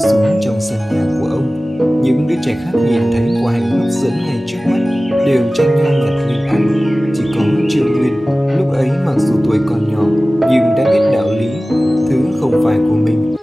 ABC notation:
X:1
M:3/4
L:1/8
Q:1/4=68
K:C#dor
V:1 name="Felt piano"
c4 B2 | A4 z c | A4- A G- | G4 z e |
c4 B2 |]
V:2 name="Felt piano" clef=bass
G,,2 [D,B,D]2 [D,B,D]2 | A,,2 [F,A,C]2 [F,A,C]2 | C,2 [E,G,D]2 [E,G,D]2 | C,2 [E,G,D]2 [E,G,D]2 |
G,,2 [D,B,D]2 [D,B,D]2 |]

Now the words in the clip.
xuống trong sân nhà của ông– những đứa trẻ khác nhìn thấy quả hành hấp dẫn ngay trước mắt đều tranh nhau nhặt lên ăn. Chỉ có Trương Nguyên, lúc ấy mặc dù tuổi còn nhỏ nhưng đã biết đạo lý, thứ không phải của mình